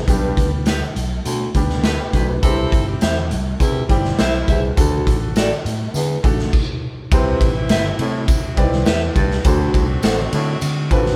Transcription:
0.07 fingered electric bass B1, baritone saxophone G2, upright piano G3 B3 D4 G4, kick, closed hi-hat, tambourine
0.37 fingered electric bass D2, kick, closed hi-hat, tambourine
0.66 clean electric guitar D4 G4 B4, snare, closed hi-hat, tambourine
0.81 high conga
0.96 fingered electric bass B1, closed hi-hat, tambourine, low conga
1.25 baritone saxophone D2, fingered electric bass B2, closed hi-hat, tambourine, muted conga
1.54 fingered electric bass D2, upright piano G3 B3 D4 G4, kick, closed hi-hat, tambourine, muted conga
1.69 snare, high conga
1.84 clean electric guitar D4 G4 B4, upright piano A4, snare, closed hi-hat, tambourine
2.00 upright piano B3 G4
2.13 fingered electric bass B1, baritone saxophone D2, clean electric guitar D4 G4 B4, kick, closed hi-hat, tambourine, high conga
2.28 upright piano D4 B4, low conga
2.42 fingered electric bass C2, baritone saxophone C3, upright piano G3 C4 D4 G4, saxophone section C4 E4 A4, kick, closed hi-hat, tambourine
2.49 upright piano E4
2.72 fingered electric bass G1, kick, closed hi-hat, tambourine, muted conga
2.87 saxophone section C4 E4 G4
3.01 fingered electric bass E2, clean electric guitar G4 C5 E5, snare, closed hi-hat, tambourine, muted conga
3.16 high conga
3.31 fingered electric bass C2, closed hi-hat, tambourine, muted conga, low conga
3.60 baritone saxophone E2, fingered electric bass C3, saxophone section G3 C4 E4, kick, closed hi-hat, tambourine, muted conga
3.89 fingered electric bass G1, upright piano G3 C4 E4 G4, saxophone section G3 B3 D4, kick, closed hi-hat, tambourine
4.04 snare, high conga
4.19 fingered electric bass B1, saxophone section G3 C4 E4, clean electric guitar G4 C5 E5, snare, closed hi-hat, tambourine
4.48 fingered electric bass C2, baritone saxophone E2, clean electric guitar G4 C5 E5, kick, closed hi-hat, tambourine, muted conga, high conga
4.63 low conga
4.77 fingered electric bass D2, baritone saxophone D2, upright piano A3 D4 F#4 A4, kick, closed hi-hat, tambourine
5.07 fingered electric bass A1, kick, closed hi-hat, tambourine
5.21 high conga
5.36 clean electric guitar F#4 A4 D5, snare, closed hi-hat, tambourine
5.51 high conga
5.65 fingered electric bass A2, closed hi-hat, tambourine, muted conga, low conga
5.94 baritone saxophone E2, fingered electric bass D3, closed hi-hat, tambourine, muted conga
6.23 fingered electric bass A1, upright piano A3 D4 F#4 A4, kick, closed hi-hat, tambourine, muted conga
6.39 snare, high conga
6.53 kick, crash
7.11 fingered electric bass C2, baritone saxophone C3, saxophone section E3 C4 E4, upright piano C4 E4 G4 B4 C5, kick, ride, tambourine
7.41 fingered electric bass A1, kick, ride, tambourine, muted conga
7.69 fingered electric bass G1, clean electric guitar G4 B4 E5, snare, ride, tambourine
7.84 high conga
7.99 baritone saxophone A2, fingered electric bass C3, ride, tambourine, muted conga, low conga
8.28 kick, ride, tambourine, muted conga, low conga
8.56 fingered electric bass C2, upright piano C4 D#4 G4 B4 D5, kick, ride, tambourine, muted conga
8.63 upright piano E4
8.72 fingered electric bass C2, snare, high conga
8.86 fingered electric bass E2, clean electric guitar G4 B4 E5, snare, ride, tambourine
9.15 fingered electric bass C2, baritone saxophone G2, kick, ride, tambourine, high conga
9.30 snare, low conga
9.44 baritone saxophone D2, fingered electric bass D2, saxophone section C4 D4 F#4, upright piano C4 D4 F#4 A4 C5, kick, ride, tambourine
9.74 fingered electric bass C2, kick, ride, tambourine
10.03 fingered electric bass A1, clean electric guitar A4 C5 F#5, snare, ride, tambourine
10.18 high conga
10.32 baritone saxophone A2, fingered electric bass D3, ride, tambourine, low conga
10.61 fingered electric bass D3, ride, tambourine, muted conga, low conga
10.91 fingered electric bass A1, upright piano C4 D4 F4 A4 B4, kick, ride, tambourine
10.98 upright piano F#4
11.05 snare, high conga

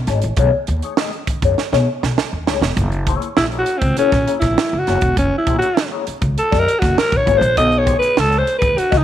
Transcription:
0.07 upright bass G#1, clean electric guitar A3 D#4 G#4 C#5, snare, closed hi-hat
0.22 upright bass A1, muted clean electric guitar stroke, closed hi-hat
0.36 upright bass B1, clean electric guitar A3 D#4 G#4 C#5, kick, closed hi-hat
0.53 muted clean electric guitar stroke
0.67 upright bass D#2, muted clean electric guitar stroke, closed hi-hat
0.82 clean electric guitar A3 D#4 G#4 C#5, closed hi-hat
0.97 clean electric guitar A3 D#4 G#4 D#5, snare
1.13 closed hi-hat
1.27 muted upright bass stroke, muted clean electric guitar stroke, kick, closed hi-hat
1.42 upright bass F#2, clean electric guitar D#4 G#4 C#5, kick, closed hi-hat
1.46 clean electric guitar A3
1.57 muted upright bass stroke, muted clean electric guitar stroke, snare
1.72 upright bass B2, clean electric guitar A3 D#4 G#4 C#5, snare
1.88 muted clean electric guitar stroke
2.01 upright bass B1, muted clean electric guitar stroke, snare
2.17 muted clean electric guitar stroke, snare
2.33 upright bass D#2
2.46 upright bass C#2, clean electric guitar A3 D#4 G#4 C#5, snare
2.61 upright bass E1, snare
2.77 upright bass F#1, kick, closed hi-hat
2.92 closed hi-hat
3.07 clean electric guitar A#3 E4 G#4 C#5, kick, closed hi-hat
3.22 closed hi-hat
3.37 upright bass A#1, alto saxophone E4, muted clean electric guitar stroke, snare
3.52 clean electric guitar A#3 E4 G#4 C#5, closed hi-hat
3.59 alto saxophone F#4
3.66 muted clean electric guitar stroke, closed hi-hat
3.79 upright bass C#2, alto saxophone C4, muted clean electric guitar stroke, kick, closed hi-hat
3.97 clean electric guitar A#3 E4 G#4 C#5, alto saxophone C#4, muted upright bass stroke, closed hi-hat
4.12 upright bass A#1, kick, snare, closed hi-hat
4.27 clean electric guitar A#3 E4 G#4 C#5, closed hi-hat
4.39 upright bass A#1, alto saxophone E4, kick, snare, closed hi-hat
4.58 snare
4.73 upright bass F#1
4.79 alto saxophone F#4
4.87 upright bass F#1, clean electric guitar A#3 E4 G#4 C#5, snare, closed hi-hat
5.01 upright bass E1, kick, closed hi-hat
5.17 upright bass F#1, alto saxophone C#4, kick, closed hi-hat
5.38 alto saxophone E4
5.46 upright bass A#1, clean electric guitar A#3 E4 G#4 C#5, kick, closed hi-hat
5.58 alto saxophone F#4, closed hi-hat
5.77 muted clean electric guitar stroke, snare
5.91 clean electric guitar A#3 E4 G#4 C#5
6.07 muted upright bass stroke, muted clean electric guitar stroke, closed hi-hat
6.21 upright bass C#2, muted clean electric guitar stroke, kick, closed hi-hat
6.36 alto saxophone A4, muted clean electric guitar stroke, muted upright bass stroke, closed hi-hat
6.51 upright bass F#2, clean electric guitar A#3 E4 G#4 D#5, kick, snare, closed hi-hat
6.59 alto saxophone A#4
6.67 muted clean electric guitar stroke, closed hi-hat
6.79 upright bass F#1, alto saxophone F#4, muted clean electric guitar stroke, kick, snare, closed hi-hat
6.98 alto saxophone A#4, snare
7.12 upright bass A#1, muted clean electric guitar stroke, kick, closed hi-hat
7.17 alto saxophone C#5
7.26 upright bass G#1, clean electric guitar A#3 E4 G#4 C#5, kick, closed hi-hat
7.38 upright bass A#1, alto saxophone C5, muted clean electric guitar stroke
7.42 closed hi-hat
7.57 upright bass B1, alto saxophone D#5, kick, closed hi-hat
7.72 closed hi-hat
7.79 alto saxophone C#5
7.84 clean electric guitar A3 D#4 G#4 C#5, kick, closed hi-hat
7.99 alto saxophone B4, closed hi-hat
8.15 upright bass C#2, muted clean electric guitar stroke, snare
8.19 alto saxophone A4
8.30 clean electric guitar A3 D#4 G#4 C#5, closed hi-hat
8.38 alto saxophone C5
8.45 muted clean electric guitar stroke, closed hi-hat
8.58 upright bass D#2, alto saxophone B4, muted clean electric guitar stroke, kick
8.63 closed hi-hat
8.76 alto saxophone F#4, muted clean electric guitar stroke, muted upright bass stroke, closed hi-hat
8.91 upright bass C#2, clean electric guitar A3 D#4 G#4 D#5, kick, snare, closed hi-hat
8.97 alto saxophone D#4

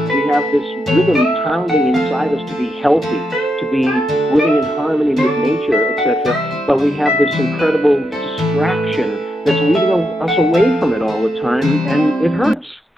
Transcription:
0.06 steel-string acoustic guitar A3 C#4 E4 A4
0.10 electric slide guitar B4
0.32 steel-string acoustic guitar A3 C#4 E4 A4
0.86 steel-string acoustic guitar A2 E3 A3 C#4 E4 A4, electric slide guitar C#5
1.14 steel-string acoustic guitar A3 C#4 E4 A4, electric slide guitar E5
1.68 steel-string acoustic guitar A3 C#4 E4 A4, electric slide guitar F#5
1.94 steel-string acoustic guitar F3 A3 C4 F4 A4, electric slide guitar F5
2.47 steel-string acoustic guitar A3 C4 F4 A4
3.02 steel-string acoustic guitar F3 A3 C4 F4 A4
3.30 steel-string acoustic guitar C4 F4 A4, electric slide guitar C5
3.83 steel-string acoustic guitar C4 F4 A4
3.87 electric slide guitar A4
4.08 steel-string acoustic guitar D3 A3 D4 F#4 A4
4.36 steel-string acoustic guitar D4 F#4 A4, electric slide guitar E5
4.62 steel-string acoustic guitar A3 D4 F#4 A4
5.16 steel-string acoustic guitar D3 A3 D4 F#4 A4, electric slide guitar D5
5.45 steel-string acoustic guitar D4 F#4 A4
5.72 electric slide guitar E5
5.97 steel-string acoustic guitar D4 F#4 A4, electric slide guitar F#5
6.25 steel-string acoustic guitar C3 E3 G3 C4 E4 C5, electric slide guitar E5
6.51 steel-string acoustic guitar G3 C4 E4 C5
6.78 steel-string acoustic guitar G3 C4 E4 C5
7.06 electric slide guitar E5
7.31 steel-string acoustic guitar C3 E3 G3 C4 E4 C5
7.59 steel-string acoustic guitar G3 C4 E4, electric slide guitar B4
8.12 steel-string acoustic guitar G3 C4 E4 C5, electric slide guitar A4
8.38 steel-string acoustic guitar A2 E3 A3 C#4 E4 A4
8.68 electric slide guitar B4
8.92 steel-string acoustic guitar A3 C#4 E4 A4
9.46 steel-string acoustic guitar A2 E3 A3 C#4 E4 A4, electric slide guitar C#5
9.74 steel-string acoustic guitar A3 C#4 E4 A4, electric slide guitar E5
10.28 steel-string acoustic guitar A3 C#4 E4 A4, electric slide guitar F#5
10.54 steel-string acoustic guitar F3 A3 C4 F4 A4, electric slide guitar F5
10.81 steel-string acoustic guitar C4 F4 A4
11.08 steel-string acoustic guitar A3 C4 F4 A4
11.61 steel-string acoustic guitar C3 E3 G3 C4 E4 C5
11.88 steel-string acoustic guitar G3 C4 E4 C5, electric slide guitar C4
12.44 steel-string acoustic guitar G3 C4 E4 C5, electric slide guitar A3

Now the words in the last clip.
We have this rhythm pounding inside us to be healthy, to be living in harmony with nature, etc. But we have this incredible distraction that's leading us away from it all the time, and it hurts.